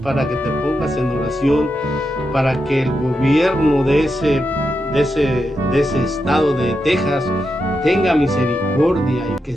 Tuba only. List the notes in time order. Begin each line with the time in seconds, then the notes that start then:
0.10 D2
0.44 D2
0.78 D2
1.13 D2
1.48 D2
1.83 D2
2.17 D2
2.50 D2
2.85 D2
3.19 D2
3.52 D2
3.86 D2
4.21 D2
4.55 D2
4.89 D2
5.22 D2
5.56 F#2
5.90 F#2
6.24 F#2
6.58 F#2
6.93 F#2
7.25 F#2
7.60 F#2
7.94 F#2
8.28 G2
8.61 G2
8.95 G2
9.28 G2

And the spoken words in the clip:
para que te pongas en oración, para que el gobierno de ese, de ese, de ese estado de Texas tenga misericordia y que